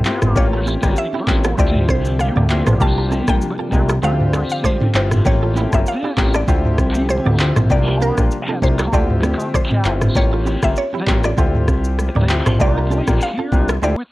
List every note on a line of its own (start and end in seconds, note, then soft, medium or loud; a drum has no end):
0.05 0.33 C4 medium
0.05 0.33 E4 medium
0.05 0.33 F4 medium
0.05 0.34 G4 medium
0.05 clap medium
0.05 shaker medium
0.22 0.34 G1 loud
0.22 cross-stick loud
0.22 mid tom loud
0.22 high conga medium
0.22 shaker medium
0.35 0.77 A1 loud
0.35 0.79 A#3 medium
0.35 0.79 C#4 medium
0.35 1.57 C#4 medium
0.35 0.79 F4 medium
0.35 1.57 G4 medium
0.35 0.79 G4 loud
0.35 2.78 A4 medium
0.35 0.99 C#5 loud
0.35 kick loud
0.35 low conga medium
0.35 shaker medium
0.53 0.61 F4 medium
0.53 0.61 A4 medium
0.66 0.77 E4 medium
0.66 0.76 G4 medium
0.66 high conga medium
0.66 shaker medium
0.83 0.95 G1 medium
0.83 0.99 A#3 medium
0.83 1.00 C#4 medium
0.83 1.00 F4 medium
0.83 1.00 G4 medium
0.83 kick medium
0.83 cross-stick loud
0.83 shaker medium
0.97 1.55 E5 loud
0.97 shaker medium
1.13 1.22 E4 medium
1.13 1.22 G4 medium
1.13 high conga medium
1.27 1.54 A1 medium
1.27 1.46 A#3 medium
1.27 1.46 C#4 medium
1.27 1.47 F4 medium
1.27 1.47 G4 medium
1.27 kick loud
1.27 clap medium
1.27 high conga medium
1.27 low conga medium
1.27 shaker soft
1.44 1.53 F4 medium
1.44 1.53 A4 medium
1.44 cross-stick loud
1.44 shaker medium
1.57 1.90 D2 loud
1.57 2.79 D3 medium
1.57 5.22 F3 medium
1.57 2.43 C4 medium
1.57 2.79 C4 medium
1.57 2.79 D4 medium
1.57 2.43 E4 medium
1.57 2.43 F4 medium
1.57 2.79 G4 medium
1.57 2.43 G4 loud
1.57 1.76 A4 medium
1.57 1.76 C5 medium
1.57 1.90 D5 loud
1.57 kick loud
1.57 low conga medium
1.57 shaker medium
1.75 mid tom medium
1.89 2.30 C2 loud
1.89 2.18 C5 loud
1.89 kick medium
1.89 cross-stick loud
1.89 high conga medium
1.89 shaker medium
2.05 shaker medium
2.19 2.83 F5 loud
2.19 cross-stick medium
2.19 low conga medium
2.19 shaker medium
2.36 2.63 D2 medium
2.36 2.45 A#4 medium
2.36 2.44 D5 medium
2.36 mid tom medium
2.36 high conga medium
2.50 2.78 C4 medium
2.50 2.78 E4 medium
2.50 2.78 F4 medium
2.50 2.79 G4 medium
2.50 clap loud
2.50 shaker medium
2.67 2.79 A#1 medium
2.67 2.76 A4 medium
2.67 2.75 C5 medium
2.67 cross-stick medium
2.67 mid tom loud
2.67 high conga medium
2.67 shaker medium
2.80 3.22 C2 loud
2.80 4.02 C3 medium
2.80 4.02 G3 medium
2.80 3.24 A#3 medium
2.80 4.02 A#3 medium
2.80 3.24 D4 medium
2.80 4.02 D4 medium
2.80 3.24 F4 medium
2.80 3.24 G4 loud
2.80 3.30 A5 loud
2.80 kick loud
2.80 low conga medium
2.80 shaker medium
2.98 3.06 G4 medium
2.98 3.06 A#4 medium
3.11 3.22 F4 medium
3.11 3.21 A4 medium
3.11 high conga medium
3.11 shaker medium
3.28 3.40 A#1 medium
3.28 3.44 A#3 medium
3.28 3.44 D4 medium
3.28 3.45 F4 medium
3.28 3.45 G4 medium
3.28 4.06 G5 loud
3.28 kick medium
3.28 cross-stick loud
3.28 shaker medium
3.41 shaker medium
3.58 3.67 F4 medium
3.58 3.67 A4 medium
3.58 high conga medium
3.72 3.99 C2 medium
3.72 3.91 A#3 medium
3.72 3.91 D4 medium
3.72 3.92 F4 medium
3.72 3.92 G4 medium
3.72 kick medium
3.72 high conga medium
3.72 low conga medium
3.72 shaker soft
3.89 3.98 G4 medium
3.89 3.97 A#4 medium
3.89 cross-stick loud
3.89 shaker medium
4.02 4.44 D2 loud
4.02 5.24 D3 medium
4.02 4.88 C4 loud
4.02 5.24 C4 medium
4.02 4.88 D4 medium
4.02 5.24 F4 medium
4.02 4.88 F4 medium
4.02 5.24 G4 medium
4.02 4.88 G4 loud
4.02 7.67 A4 medium
4.02 4.21 A4 medium
4.02 4.21 C5 medium
4.02 4.51 F5 loud
4.02 low conga medium
4.02 shaker medium
4.20 mid tom medium
4.33 cross-stick medium
4.33 high conga medium
4.33 shaker medium
4.50 4.58 F5 loud
4.50 shaker medium
4.64 4.82 A4 medium
4.64 4.93 C5 loud
4.64 4.82 D5 medium
4.64 kick medium
4.64 cross-stick medium
4.64 low conga medium
4.64 shaker medium
4.81 mid tom medium
4.81 high conga medium
4.95 5.21 G1 medium
4.95 5.23 C4 medium
4.95 5.23 E4 medium
4.95 5.23 F4 medium
4.95 5.23 G4 medium
4.95 5.27 C5 loud
4.95 clap medium
4.95 shaker medium
5.12 cross-stick medium
5.12 mid tom loud
5.12 high conga medium
5.12 shaker medium
5.25 5.67 A1 loud
5.25 5.69 A#3 loud
5.25 5.69 C#4 medium
5.25 6.47 C#4 medium
5.25 5.69 F4 medium
5.25 7.68 G4 medium
5.25 5.69 G4 loud
5.25 5.70 C#5 loud
5.25 kick loud
5.25 low conga medium
5.25 shaker medium
5.43 5.51 F4 medium
5.43 5.50 A4 medium
5.56 5.67 E4 medium
5.56 5.66 G4 medium
5.56 high conga medium
5.56 shaker medium
5.73 5.85 G1 loud
5.73 5.89 A#3 medium
5.73 5.89 C#4 medium
5.73 5.89 F4 medium
5.73 5.90 G4 medium
5.73 5.80 E5 medium
5.73 kick loud
5.73 cross-stick medium
5.73 shaker medium
5.86 6.32 F5 loud
5.86 shaker medium
6.03 6.12 E4 medium
6.03 6.12 G4 medium
6.03 high conga medium
6.17 6.44 A1 loud
6.17 6.36 A#3 medium
6.17 6.36 C#4 medium
6.17 6.36 F4 medium
6.17 6.37 G4 medium
6.17 kick medium
6.17 clap medium
6.17 high conga medium
6.17 low conga medium
6.17 shaker soft
6.34 6.43 F4 medium
6.34 6.42 A4 medium
6.34 7.06 D5 medium
6.34 cross-stick loud
6.34 shaker medium
6.47 6.80 D2 loud
6.47 7.69 D3 medium
6.47 10.12 F3 medium
6.47 7.33 C4 loud
6.47 7.69 C4 medium
6.47 7.33 E4 medium
6.47 7.33 F4 medium
6.47 7.33 G4 loud
6.47 6.66 A4 medium
6.47 6.66 C5 medium
6.47 7.69 E5 medium
6.47 kick loud
6.47 low conga medium
6.47 shaker medium
6.65 mid tom medium
6.78 7.20 C2 loud
6.78 kick medium
6.78 cross-stick loud
6.78 high conga medium
6.78 shaker medium
6.95 shaker medium
7.09 7.73 C5 loud
7.09 cross-stick medium
7.09 low conga medium
7.09 shaker medium
7.25 7.53 D2 medium
7.25 7.35 A#4 medium
7.25 7.34 D5 medium
7.25 mid tom loud
7.25 high conga medium
7.39 7.68 C4 medium
7.39 7.68 E4 medium
7.39 7.68 F4 medium
7.39 7.68 G4 medium
7.39 clap loud
7.39 shaker medium
7.56 7.68 A#1 medium
7.56 7.65 A4 medium
7.56 7.65 C5 medium
7.56 cross-stick medium
7.56 mid tom loud
7.56 high conga medium
7.56 shaker medium
7.70 8.12 C2 loud
7.70 8.92 C3 medium
7.70 8.92 G3 medium
7.70 8.14 A#3 medium
7.70 8.92 A#3 medium
7.70 8.14 D4 medium
7.70 8.92 D4 medium
7.70 8.14 F4 medium
7.70 8.14 G4 loud
7.70 8.02 D5 loud
7.70 kick loud
7.70 low conga medium
7.70 shaker medium
7.88 7.96 G4 medium
7.88 7.95 A#4 medium
8.01 8.11 F4 medium
8.01 8.11 A4 medium
8.01 8.65 A#4 medium
8.01 high conga medium
8.01 shaker medium
8.17 8.30 A#1 medium
8.17 8.34 A#3 medium
8.17 8.34 D4 medium
8.17 8.34 F4 medium
8.17 8.34 G4 medium
8.17 kick medium
8.17 cross-stick medium
8.17 shaker medium
8.31 shaker medium
8.48 8.57 F4 medium
8.48 8.57 A4 medium
8.48 high conga medium
8.62 8.89 C2 loud
8.62 8.81 A#3 medium
8.62 8.81 D4 medium
8.62 8.81 F4 medium
8.62 8.81 G4 medium
8.62 8.94 C5 medium
8.62 kick medium
8.62 high conga medium
8.62 low conga medium
8.62 shaker soft
8.79 8.88 G4 medium
8.79 8.87 A#4 medium
8.79 cross-stick loud
8.79 shaker medium
8.92 9.34 D2 loud
8.92 10.14 D3 medium
8.92 10.14 A3 medium
8.92 9.78 C4 medium
8.92 10.14 C4 medium
8.92 9.78 E4 medium
8.92 9.78 F4 medium
8.92 10.14 G4 medium
8.92 9.78 G4 loud
8.92 9.11 A4 medium
8.92 9.10 C5 medium
8.92 9.81 D5 medium
8.92 10.14 E5 medium
8.92 kick loud
8.92 low conga medium
8.92 shaker medium
9.10 mid tom medium
9.23 cross-stick loud
9.23 high conga medium
9.23 shaker medium
9.40 shaker medium
9.54 9.72 A4 medium
9.54 10.18 C5 medium
9.54 9.72 D5 medium
9.54 kick medium
9.54 cross-stick medium
9.54 low conga medium
9.54 shaker medium
9.70 mid tom medium
9.70 high conga medium
9.84 10.11 G1 medium
9.84 10.13 C4 medium
9.84 10.13 E4 medium
9.84 10.13 F4 medium
9.84 10.13 G4 medium
9.84 clap loud
9.84 shaker medium
10.01 cross-stick loud
10.01 mid tom loud
10.01 high conga medium
10.01 shaker medium
10.15 10.56 A1 loud
10.15 10.59 A#3 medium
10.15 10.59 C#4 medium
10.15 10.59 F4 medium
10.15 10.59 G4 loud
10.15 10.60 C#5 loud
10.15 kick loud
10.15 low conga medium
10.15 shaker medium
10.33 10.41 F4 medium
10.33 10.40 A4 medium
10.45 10.56 E4 medium
10.45 10.56 G4 medium
10.45 high conga medium
10.45 shaker medium
10.62 10.75 G1 medium
10.62 10.79 A#3 medium
10.62 10.79 C#4 medium
10.62 10.79 F4 medium
10.62 10.79 G4 medium
10.62 10.70 E5 loud
10.62 kick medium
10.62 cross-stick medium
10.62 shaker medium
10.76 11.21 C#5 loud
10.76 shaker medium
10.93 11.02 E4 medium
10.93 11.01 G4 medium
10.93 high conga medium
11.07 11.34 A1 loud
11.07 11.26 A#3 medium
11.07 11.26 C#4 medium
11.07 11.26 F4 medium
11.07 11.26 G4 medium
11.07 kick loud
11.07 clap medium
11.07 high conga medium
11.07 low conga medium
11.07 shaker soft
11.24 11.33 F4 medium
11.24 11.32 A4 medium
11.24 12.26 D5 medium
11.24 cross-stick loud
11.24 shaker medium
11.37 11.70 D2 loud
11.37 12.23 C4 medium
11.37 12.23 E4 medium
11.37 12.23 F4 medium
11.37 12.23 G4 loud
11.37 11.56 A4 medium
11.37 11.55 C5 medium
11.37 kick loud
11.37 low conga medium
11.37 shaker medium
11.55 mid tom medium
11.68 12.10 C2 loud
11.68 kick medium
11.68 cross-stick medium
11.68 high conga medium
11.68 shaker medium
11.85 shaker medium
11.99 cross-stick medium
11.99 low conga medium
11.99 shaker medium
12.15 12.42 D2 medium
12.15 12.24 A#4 medium
12.15 12.24 D5 medium
12.15 mid tom loud
12.15 high conga medium
12.29 12.58 C4 medium
12.29 12.58 E4 medium
12.29 12.58 F4 medium
12.29 12.58 G4 medium
12.29 clap loud
12.29 shaker medium
12.46 12.58 A#1 medium
12.46 12.55 A4 medium
12.46 12.54 C5 medium
12.46 cross-stick loud
12.46 mid tom loud
12.46 high conga medium
12.46 shaker medium
12.60 13.01 C2 loud
12.60 13.03 A#3 medium
12.60 13.04 D4 medium
12.60 13.04 F4 medium
12.60 13.04 G4 loud
12.60 13.24 D5 loud
12.60 kick loud
12.60 low conga medium
12.60 shaker medium
12.78 12.86 G4 medium
12.78 12.85 A#4 medium
12.90 13.01 F4 medium
12.90 13.01 A4 medium
12.90 high conga medium
12.90 shaker medium
13.07 13.19 A#1 medium
13.07 13.24 A#3 medium
13.07 13.24 D4 medium
13.07 13.24 F4 medium
13.07 13.24 G4 medium
13.07 kick medium
13.07 cross-stick loud
13.07 shaker medium
13.21 13.79 F5 loud
13.21 shaker medium
13.38 13.47 F4 medium
13.38 13.46 A4 medium
13.38 high conga medium
13.52 13.79 C2 loud
13.52 13.71 A#3 medium
13.52 13.71 D4 medium
13.52 13.71 F4 medium
13.52 13.71 G4 medium
13.52 kick medium
13.52 high conga medium
13.52 low conga medium
13.52 shaker soft
13.69 13.78 G4 medium
13.69 13.77 A#4 medium
13.69 cross-stick loud
13.69 shaker medium
13.82 13.97 D2 loud
13.82 13.97 C4 medium
13.82 13.97 E4 medium
13.82 13.97 F4 medium
13.82 13.97 G4 loud
13.82 13.97 A4 medium
13.82 13.97 C5 medium
13.82 13.97 D5 loud
13.82 low conga medium
13.82 shaker medium